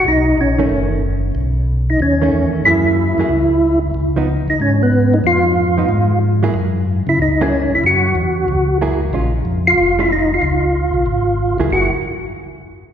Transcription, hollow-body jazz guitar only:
X:1
M:4/4
L:1/8
Q:"Swing" 1/4=185
K:C#dor
V:1 name="Hollow-body jazz guitar"
z3 [D,=A,C]3 z2 | z4 z [D,=A,C]3 | [F,A,EG]3 [F,A,EG] z4 | z [^E,B,D] z6 |
z3 [^E,B,D] z3 [F,A,=EG] | z4 z [F,A,EG] z2 | z6 [F,A,EG] z | [G,C^E] z4 [G,CE] z2 |
z6 z [F,A,EG] | [F,A,EG] z6 z |]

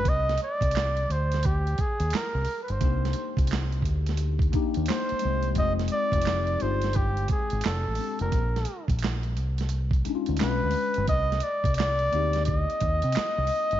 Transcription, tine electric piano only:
X:1
M:4/4
L:1/8
Q:"Swing 16ths" 1/4=87
K:Cm
V:1 name="Tine electric piano"
z8 | [B,DEG] z4 [B,DEG] z [A,CEG] | [A,CEG]3 [A,CEF] z3 [A,CDG] | z4 z [A,_D=DEF] [^G,_D=DF] z |
z3 [B,CEG]3 z2 |]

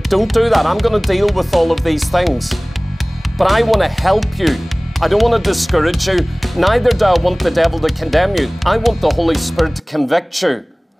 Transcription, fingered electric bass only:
X:1
M:4/4
L:1/8
Q:1/4=123
K:Em
V:1 name="Fingered electric bass" clef=bass
E,,, E,,, E,, E,,, E,,, E,,, E,, E,,, | E,,, E,,, E,,, G,,, E,,, E,,, D,, E,,, | E,,, E,,, E,, E,,, E,,, E,,, E,, E,,, | E,,, E,,, E,,, G,,, E,,, E,,, D,, E,,, |
E,,, E,,, E,, E,,, E,,, E,,, E,, E,,, |]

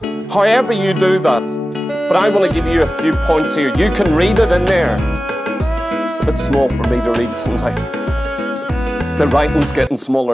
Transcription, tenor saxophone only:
X:1
M:4/4
L:1/8
Q:"Swing 16ths" 1/4=97
K:E
V:1 name="Tenor saxophone"
z6 =D2 | B, C3 B,2 B,2 | C2 E3 z E2 | B, C3 B,2 B,2 |]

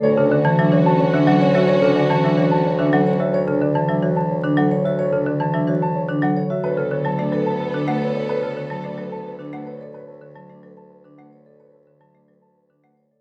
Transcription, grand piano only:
X:1
M:3/4
L:1/16
Q:1/4=109
K:D
V:1 name="Grand piano"
c A d a e c a c e f c e | c A d a e c a c e f c e | c A d a e c a c z f c e | c A d a e c a c z f c e |
B A c a d B a B z f B d | B A c a d B a B z f B d | B A c a d B a B z f z d | B A c a d B a B z f z d |]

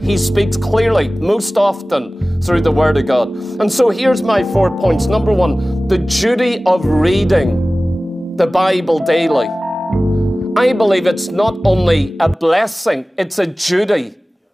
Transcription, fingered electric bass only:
X:1
M:4/4
L:1/16
Q:"Swing 16ths" 1/4=97
K:Gdor
V:1 name="Fingered electric bass" clef=bass
G,,,8 z6 F,,,2 | G,,,4 z8 z A,,, z B,,, | C,,8 z4 ^F,,,2 F,,,2 | F,,,4 z12 |
G,,,3 z8 A,,, G,,,2 z F,,, |]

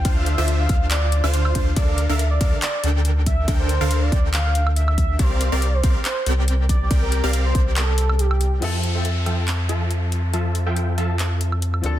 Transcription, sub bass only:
X:1
M:4/4
L:1/16
Q:"Swing 16ths" 1/4=140
K:F
V:1 name="Sub bass" clef=bass
D,,3 D,,3 D,,4- D,, D,,3 D,,2 | D,,3 D,,3 D,, z3 D,,6 | D,,3 D,,3 D,,8- D,,2 | C,,3 C,,3 C,, z3 C,,6 |
C,,3 C,,3 C,,8- C,,2 | F,,16- | F,,12- F,,2 D,,2 |]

